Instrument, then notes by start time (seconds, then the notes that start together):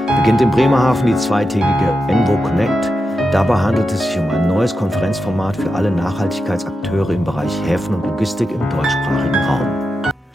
grand piano
0.08 C#2 G#5
0.58 A3 C#4 F#4 A5
1.11 A3 C#4 F#4
1.61 C#2 G#5
2.12 G#3 C#4 E4 F#5
2.66 G#3 C#4 E4 E5
3.18 F#1 D#5
3.72 A3 C#4 F#4 C#5
4.00 D#5
4.30 A3 C#4 F#4 E5
4.92 G#1 D#5
5.58 G#3 C#4 D#4
6.21 G#3 C#4 D#4
6.83 G#1
7.41 G#3 C4 D#4
8.03 G#3 C4 D#4
8.61 C#2
8.84 A5 A6
9.10 G#3 C#4 E4
9.34 G#5 G#6
9.60 G#3 C#4 E4
10.04 C#2 F#5 F#6